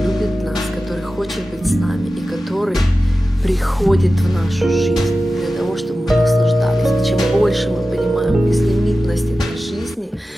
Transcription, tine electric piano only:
0, 0, Header, 1, 2, 480
1, 0, Start_track
1, 0, Key_signature, 6, "major"
1, 0, Tempo, 1104972
1, 1675, Time_signature, 4, 2, 24, 8
1, 4322, End_track
2, 0, Start_track
2, 0, Title_t, "Tine electric piano"
2, 0, Program_c, 0, 4
2, 0, Control_c, 0, 64, 127
2, 0, Note_on_c, 0, 54, 33
2, 0, Note_on_c, 0, 56, 32
2, 0, Note_on_c, 0, 59, 31
2, 0, Note_on_c, 0, 63, 38
2, 0, Note_on_c, 0, 66, 41
2, 0, Note_on_c, 0, 71, 41
2, 0, Note_on_c, 0, 75, 59
2, 550, Note_off_c, 0, 75, 0
2, 553, Note_off_c, 0, 71, 0
2, 554, Note_off_c, 0, 66, 0
2, 701, Note_on_c, 0, 53, 41
2, 715, Note_on_c, 0, 57, 35
2, 718, Note_off_c, 0, 54, 0
2, 722, Note_off_c, 0, 56, 0
2, 723, Control_c, 0, 64, 0
2, 725, Note_off_c, 0, 59, 0
2, 727, Note_off_c, 0, 63, 0
2, 735, Note_on_c, 0, 59, 36
2, 747, Note_on_c, 0, 62, 42
2, 793, Control_c, 0, 64, 127
2, 1649, Note_off_c, 0, 53, 0
2, 1655, Note_on_c, 0, 53, 35
2, 1671, Note_on_c, 0, 56, 36
2, 1674, Note_off_c, 0, 57, 0
2, 1681, Control_c, 0, 64, 0
2, 1684, Note_off_c, 0, 59, 0
2, 1686, Note_on_c, 0, 46, 36
2, 1690, Note_off_c, 0, 62, 0
2, 1702, Note_on_c, 0, 61, 41
2, 1744, Control_c, 0, 64, 127
2, 2005, Note_on_c, 0, 70, 70
2, 2011, Note_off_c, 0, 61, 0
2, 2016, Note_on_c, 0, 61, 49
2, 2016, Note_on_c, 0, 65, 51
2, 2464, Note_off_c, 0, 70, 0
2, 2651, Note_on_c, 0, 75, 73
2, 2653, Note_on_c, 0, 70, 53
2, 2951, Note_off_c, 0, 61, 0
2, 2951, Note_off_c, 0, 65, 0
2, 2961, Note_on_c, 0, 54, 32
2, 2967, Note_on_c, 0, 61, 30
2, 2972, Note_on_c, 0, 63, 35
2, 2975, Note_off_c, 0, 75, 0
2, 2977, Note_on_c, 0, 73, 65
2, 3132, Note_off_c, 0, 73, 0
2, 3139, Note_on_c, 0, 71, 69
2, 3434, Note_off_c, 0, 71, 0
2, 3461, Note_off_c, 0, 70, 0
2, 3466, Note_on_c, 0, 70, 62
2, 3590, Note_off_c, 0, 53, 0
2, 3592, Note_on_c, 0, 52, 35
2, 3595, Note_off_c, 0, 56, 0
2, 3600, Note_on_c, 0, 56, 35
2, 3601, Note_off_c, 0, 54, 0
2, 3604, Note_off_c, 0, 61, 0
2, 3605, Note_off_c, 0, 46, 0
2, 3605, Note_on_c, 0, 58, 33
2, 3606, Control_c, 0, 64, 0
2, 3607, Note_off_c, 0, 63, 0
2, 3615, Note_on_c, 0, 61, 40
2, 3617, Note_off_c, 0, 70, 0
2, 3624, Note_on_c, 0, 64, 43
2, 3626, Note_on_c, 0, 68, 62
2, 3672, Control_c, 0, 64, 127
2, 4322, Note_off_c, 0, 52, 0
2, 4322, Note_off_c, 0, 56, 0
2, 4322, Note_off_c, 0, 58, 0
2, 4322, Note_off_c, 0, 61, 0
2, 4322, Note_off_c, 0, 64, 0
2, 4322, Note_off_c, 0, 68, 0
2, 4322, End_track
0, 0, End_of_file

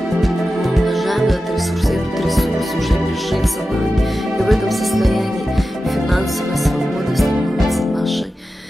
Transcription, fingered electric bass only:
0, 0, Header, 1, 2, 480
1, 0, Start_track
1, 0, Tempo, 534759
1, 1648, Time_signature, 4, 2, 24, 8
1, 7386, End_track
2, 0, Start_track
2, 0, Title_t, "Fingered electric bass"
2, 0, Program_c, 0, 33
2, 106, Note_on_c, 0, 53, 96
2, 197, Note_off_c, 0, 53, 0
2, 213, Note_on_c, 0, 53, 99
2, 413, Note_off_c, 0, 53, 0
2, 581, Note_on_c, 0, 48, 84
2, 674, Note_off_c, 0, 48, 0
2, 691, Note_on_c, 0, 53, 93
2, 892, Note_off_c, 0, 53, 0
2, 1054, Note_on_c, 0, 48, 93
2, 1150, Note_off_c, 0, 48, 0
2, 1412, Note_on_c, 0, 41, 82
2, 1612, Note_off_c, 0, 41, 0
2, 1647, Note_on_c, 0, 28, 107
2, 1849, Note_off_c, 0, 28, 0
2, 2018, Note_on_c, 0, 40, 102
2, 2111, Note_off_c, 0, 40, 0
2, 2132, Note_on_c, 0, 40, 106
2, 2332, Note_off_c, 0, 40, 0
2, 2501, Note_on_c, 0, 35, 83
2, 2593, Note_off_c, 0, 35, 0
2, 2611, Note_on_c, 0, 40, 85
2, 2811, Note_off_c, 0, 40, 0
2, 2978, Note_on_c, 0, 31, 97
2, 3071, Note_off_c, 0, 31, 0
2, 3336, Note_on_c, 0, 33, 88
2, 3736, Note_off_c, 0, 33, 0
2, 3946, Note_on_c, 0, 45, 102
2, 4036, Note_off_c, 0, 45, 0
2, 4051, Note_on_c, 0, 45, 103
2, 4251, Note_off_c, 0, 45, 0
2, 4426, Note_on_c, 0, 45, 94
2, 4516, Note_off_c, 0, 45, 0
2, 4532, Note_on_c, 0, 45, 93
2, 4732, Note_off_c, 0, 45, 0
2, 4905, Note_on_c, 0, 36, 85
2, 4996, Note_off_c, 0, 36, 0
2, 5261, Note_on_c, 0, 38, 102
2, 5660, Note_off_c, 0, 38, 0
2, 5871, Note_on_c, 0, 50, 97
2, 5960, Note_off_c, 0, 50, 0
2, 5977, Note_on_c, 0, 50, 109
2, 6176, Note_off_c, 0, 50, 0
2, 6348, Note_on_c, 0, 48, 99
2, 6439, Note_off_c, 0, 48, 0
2, 6457, Note_on_c, 0, 38, 94
2, 6621, Note_off_c, 0, 38, 0
2, 6825, Note_on_c, 0, 38, 108
2, 6984, Note_off_c, 0, 38, 0
2, 7386, End_track
0, 0, End_of_file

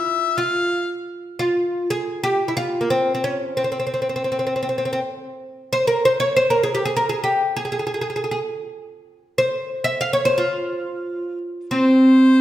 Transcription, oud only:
0, 0, Header, 1, 2, 480
1, 0, Start_track
1, 0, Tempo, 666667
1, 753, Time_signature, 4, 2, 24, 8
1, 8934, End_track
2, 0, Start_track
2, 0, Title_t, "Oud"
2, 0, Program_c, 0, 24
2, 0, Note_on_c, 0, 64, 86
2, 268, Note_off_c, 0, 64, 0
2, 271, Note_on_c, 0, 65, 76
2, 607, Note_off_c, 0, 65, 0
2, 1003, Note_on_c, 0, 65, 84
2, 1368, Note_off_c, 0, 65, 0
2, 1371, Note_on_c, 0, 68, 89
2, 1606, Note_off_c, 0, 68, 0
2, 1609, Note_on_c, 0, 67, 92
2, 1784, Note_off_c, 0, 67, 0
2, 1787, Note_on_c, 0, 64, 64
2, 1837, Note_off_c, 0, 64, 0
2, 1849, Note_on_c, 0, 65, 88
2, 2022, Note_on_c, 0, 58, 52
2, 2038, Note_off_c, 0, 65, 0
2, 2075, Note_off_c, 0, 58, 0
2, 2090, Note_on_c, 0, 60, 78
2, 2256, Note_off_c, 0, 60, 0
2, 2265, Note_on_c, 0, 60, 58
2, 2316, Note_off_c, 0, 60, 0
2, 2333, Note_on_c, 0, 61, 77
2, 2549, Note_off_c, 0, 61, 0
2, 2570, Note_on_c, 0, 60, 67
2, 2615, Note_off_c, 0, 60, 0
2, 2622, Note_on_c, 0, 60, 50
2, 2668, Note_off_c, 0, 60, 0
2, 2677, Note_on_c, 0, 60, 51
2, 2722, Note_off_c, 0, 60, 0
2, 2733, Note_on_c, 0, 60, 46
2, 2775, Note_off_c, 0, 60, 0
2, 2784, Note_on_c, 0, 60, 50
2, 2826, Note_off_c, 0, 60, 0
2, 2835, Note_on_c, 0, 60, 49
2, 2882, Note_off_c, 0, 60, 0
2, 2893, Note_on_c, 0, 60, 51
2, 2938, Note_off_c, 0, 60, 0
2, 2948, Note_on_c, 0, 60, 46
2, 2986, Note_off_c, 0, 60, 0
2, 2995, Note_on_c, 0, 60, 52
2, 3043, Note_off_c, 0, 60, 0
2, 3055, Note_on_c, 0, 60, 42
2, 3100, Note_off_c, 0, 60, 0
2, 3109, Note_on_c, 0, 60, 52
2, 3153, Note_off_c, 0, 60, 0
2, 3161, Note_on_c, 0, 60, 46
2, 3208, Note_off_c, 0, 60, 0
2, 3216, Note_on_c, 0, 60, 53
2, 3262, Note_off_c, 0, 60, 0
2, 3282, Note_on_c, 0, 60, 44
2, 3323, Note_off_c, 0, 60, 0
2, 3331, Note_on_c, 0, 60, 53
2, 3368, Note_off_c, 0, 60, 0
2, 3377, Note_on_c, 0, 60, 44
2, 3423, Note_off_c, 0, 60, 0
2, 3442, Note_on_c, 0, 60, 51
2, 3484, Note_off_c, 0, 60, 0
2, 3494, Note_on_c, 0, 60, 49
2, 3537, Note_off_c, 0, 60, 0
2, 3548, Note_on_c, 0, 60, 65
2, 3591, Note_off_c, 0, 60, 0
2, 4123, Note_on_c, 0, 72, 98
2, 4227, Note_off_c, 0, 72, 0
2, 4230, Note_on_c, 0, 70, 86
2, 4350, Note_off_c, 0, 70, 0
2, 4358, Note_on_c, 0, 72, 90
2, 4460, Note_off_c, 0, 72, 0
2, 4463, Note_on_c, 0, 73, 93
2, 4577, Note_off_c, 0, 73, 0
2, 4583, Note_on_c, 0, 72, 97
2, 4679, Note_off_c, 0, 72, 0
2, 4682, Note_on_c, 0, 70, 84
2, 4769, Note_off_c, 0, 70, 0
2, 4777, Note_on_c, 0, 68, 82
2, 4853, Note_off_c, 0, 68, 0
2, 4857, Note_on_c, 0, 67, 81
2, 4924, Note_off_c, 0, 67, 0
2, 4935, Note_on_c, 0, 68, 82
2, 5006, Note_off_c, 0, 68, 0
2, 5015, Note_on_c, 0, 70, 87
2, 5103, Note_off_c, 0, 70, 0
2, 5107, Note_on_c, 0, 68, 79
2, 5207, Note_off_c, 0, 68, 0
2, 5210, Note_on_c, 0, 67, 81
2, 5444, Note_off_c, 0, 67, 0
2, 5447, Note_on_c, 0, 68, 77
2, 5493, Note_off_c, 0, 68, 0
2, 5507, Note_on_c, 0, 68, 54
2, 5549, Note_off_c, 0, 68, 0
2, 5558, Note_on_c, 0, 68, 58
2, 5603, Note_off_c, 0, 68, 0
2, 5611, Note_on_c, 0, 68, 47
2, 5656, Note_off_c, 0, 68, 0
2, 5664, Note_on_c, 0, 68, 58
2, 5710, Note_off_c, 0, 68, 0
2, 5718, Note_on_c, 0, 68, 51
2, 5761, Note_off_c, 0, 68, 0
2, 5770, Note_on_c, 0, 68, 60
2, 5817, Note_off_c, 0, 68, 0
2, 5831, Note_on_c, 0, 68, 44
2, 5866, Note_off_c, 0, 68, 0
2, 5875, Note_on_c, 0, 68, 55
2, 5923, Note_off_c, 0, 68, 0
2, 5932, Note_on_c, 0, 68, 53
2, 5977, Note_off_c, 0, 68, 0
2, 5986, Note_on_c, 0, 68, 64
2, 6033, Note_off_c, 0, 68, 0
2, 6755, Note_on_c, 0, 72, 95
2, 7084, Note_off_c, 0, 72, 0
2, 7087, Note_on_c, 0, 76, 95
2, 7202, Note_off_c, 0, 76, 0
2, 7205, Note_on_c, 0, 77, 92
2, 7292, Note_off_c, 0, 77, 0
2, 7295, Note_on_c, 0, 73, 91
2, 7377, Note_off_c, 0, 73, 0
2, 7382, Note_on_c, 0, 72, 96
2, 7471, Note_on_c, 0, 65, 83
2, 7482, Note_off_c, 0, 72, 0
2, 8193, Note_off_c, 0, 65, 0
2, 8431, Note_on_c, 0, 60, 76
2, 8934, Note_off_c, 0, 60, 0
2, 8934, End_track
0, 0, End_of_file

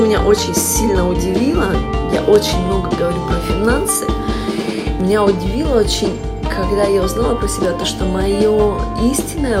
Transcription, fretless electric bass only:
0, 0, Header, 1, 2, 480
1, 0, Start_track
1, 0, Key_signature, -2, "minor"
1, 0, Tempo, 391645
1, 212, Time_signature, 4, 2, 24, 8
1, 11766, End_track
2, 0, Start_track
2, 0, Title_t, "Fretless electric bass"
2, 0, Program_c, 0, 35
2, 0, Note_on_c, 0, 41, 108
2, 163, Note_off_c, 0, 41, 0
2, 211, Note_on_c, 0, 41, 88
2, 408, Note_off_c, 0, 41, 0
2, 445, Note_on_c, 0, 41, 86
2, 645, Note_off_c, 0, 41, 0
2, 687, Note_on_c, 0, 41, 105
2, 886, Note_off_c, 0, 41, 0
2, 926, Note_on_c, 0, 43, 90
2, 1126, Note_off_c, 0, 43, 0
2, 1166, Note_on_c, 0, 41, 98
2, 1365, Note_off_c, 0, 41, 0
2, 1412, Note_on_c, 0, 41, 89
2, 1609, Note_off_c, 0, 41, 0
2, 1658, Note_on_c, 0, 41, 92
2, 1852, Note_off_c, 0, 41, 0
2, 1892, Note_on_c, 0, 41, 100
2, 2089, Note_off_c, 0, 41, 0
2, 2132, Note_on_c, 0, 36, 96
2, 2328, Note_off_c, 0, 36, 0
2, 2373, Note_on_c, 0, 36, 91
2, 2569, Note_off_c, 0, 36, 0
2, 2624, Note_on_c, 0, 36, 96
2, 2815, Note_off_c, 0, 36, 0
2, 2856, Note_on_c, 0, 39, 97
2, 3050, Note_off_c, 0, 39, 0
2, 3090, Note_on_c, 0, 36, 107
2, 3287, Note_off_c, 0, 36, 0
2, 3334, Note_on_c, 0, 36, 101
2, 3529, Note_off_c, 0, 36, 0
2, 3572, Note_on_c, 0, 36, 82
2, 3768, Note_off_c, 0, 36, 0
2, 3808, Note_on_c, 0, 36, 104
2, 4005, Note_off_c, 0, 36, 0
2, 4050, Note_on_c, 0, 31, 99
2, 4213, Note_off_c, 0, 31, 0
2, 4291, Note_on_c, 0, 31, 97
2, 4453, Note_off_c, 0, 31, 0
2, 4530, Note_on_c, 0, 31, 105
2, 4692, Note_off_c, 0, 31, 0
2, 5010, Note_on_c, 0, 31, 89
2, 5172, Note_off_c, 0, 31, 0
2, 5250, Note_on_c, 0, 31, 103
2, 5412, Note_off_c, 0, 31, 0
2, 5968, Note_on_c, 0, 31, 96
2, 6165, Note_off_c, 0, 31, 0
2, 6210, Note_on_c, 0, 31, 92
2, 6406, Note_off_c, 0, 31, 0
2, 6445, Note_on_c, 0, 31, 95
2, 6643, Note_off_c, 0, 31, 0
2, 6683, Note_on_c, 0, 34, 91
2, 6882, Note_off_c, 0, 34, 0
2, 6925, Note_on_c, 0, 31, 86
2, 7123, Note_off_c, 0, 31, 0
2, 7170, Note_on_c, 0, 31, 85
2, 7366, Note_off_c, 0, 31, 0
2, 7402, Note_on_c, 0, 31, 88
2, 7602, Note_off_c, 0, 31, 0
2, 7647, Note_on_c, 0, 31, 101
2, 7845, Note_off_c, 0, 31, 0
2, 7888, Note_on_c, 0, 31, 94
2, 8085, Note_off_c, 0, 31, 0
2, 8127, Note_on_c, 0, 31, 80
2, 8325, Note_off_c, 0, 31, 0
2, 8368, Note_on_c, 0, 31, 85
2, 8566, Note_off_c, 0, 31, 0
2, 8610, Note_on_c, 0, 34, 86
2, 8807, Note_off_c, 0, 34, 0
2, 8847, Note_on_c, 0, 31, 81
2, 9046, Note_off_c, 0, 31, 0
2, 9093, Note_on_c, 0, 31, 85
2, 9290, Note_off_c, 0, 31, 0
2, 9336, Note_on_c, 0, 31, 97
2, 9531, Note_off_c, 0, 31, 0
2, 9572, Note_on_c, 0, 31, 99
2, 9770, Note_off_c, 0, 31, 0
2, 9810, Note_on_c, 0, 31, 92
2, 10008, Note_off_c, 0, 31, 0
2, 10052, Note_on_c, 0, 31, 79
2, 10250, Note_off_c, 0, 31, 0
2, 10288, Note_on_c, 0, 31, 99
2, 10487, Note_off_c, 0, 31, 0
2, 10528, Note_on_c, 0, 34, 96
2, 10727, Note_off_c, 0, 34, 0
2, 10769, Note_on_c, 0, 31, 78
2, 10969, Note_off_c, 0, 31, 0
2, 11013, Note_on_c, 0, 31, 84
2, 11211, Note_off_c, 0, 31, 0
2, 11251, Note_on_c, 0, 31, 86
2, 11450, Note_off_c, 0, 31, 0
2, 11489, Note_on_c, 0, 31, 111
2, 11689, Note_off_c, 0, 31, 0
2, 11728, Note_on_c, 0, 31, 97
2, 11766, Note_off_c, 0, 31, 0
2, 11766, End_track
0, 0, End_of_file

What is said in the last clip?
меня очень сильно удивило, я очень много говорю про финансы, меня удивило очень, когда я узнала про себя, то, что мое истинное